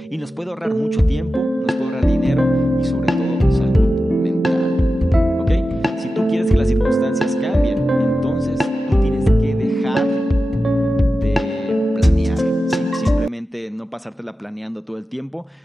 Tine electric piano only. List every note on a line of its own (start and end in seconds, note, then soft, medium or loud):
0.00 0.65 A3 medium
0.00 0.95 G4 medium
0.00 0.97 A#4 medium
0.00 0.99 C#5 medium
0.65 1.30 A3 medium
0.65 1.36 A4 medium
1.34 1.99 C4 medium
1.34 2.05 C5 medium
2.02 2.52 F3 medium
2.02 2.38 C4 soft
2.02 2.35 D4 medium
2.02 2.53 E4 medium
2.02 2.38 D5 medium
2.38 3.06 C4 medium
2.38 3.44 C5 loud
3.07 3.38 F3 soft
3.07 3.38 C4 soft
3.07 3.38 E4 medium
3.42 3.74 G3 medium
3.42 3.77 G4 medium
3.76 4.41 A3 medium
3.76 4.46 A4 medium
4.10 4.59 F3 soft
4.10 4.45 C4 soft
4.10 4.60 E4 medium
4.46 5.10 C4 medium
4.46 5.16 C5 medium
5.14 5.79 E4 medium
5.14 5.78 E5 loud
6.16 6.50 A3 medium
6.16 6.82 A4 medium
6.52 7.51 A3 medium
6.52 7.51 A#3 soft
6.52 7.51 F4 medium
6.81 6.86 B4 medium
6.85 7.51 C4 medium
6.85 7.56 C5 loud
7.54 7.87 D4 medium
7.54 7.86 D5 medium
7.89 8.90 C4 medium
7.89 8.95 C5 loud
8.92 9.26 G3 medium
8.92 9.28 G4 medium
9.27 9.93 A3 medium
9.27 9.92 A4 medium
9.61 11.99 G3 medium
9.61 11.99 A#3 soft
9.61 9.96 C#4 medium
9.95 10.61 C#4 medium
9.95 10.64 C#5 medium
10.65 11.30 C#4 medium
10.65 11.30 C#5 medium
11.69 12.34 A3 medium
11.69 12.39 A4 medium
12.04 12.53 F3 soft
12.04 12.39 C4 soft
12.04 12.54 E4 medium
12.39 13.03 C4 medium
12.39 13.09 C5 medium
13.08 13.28 D4 medium
13.08 13.28 D5 medium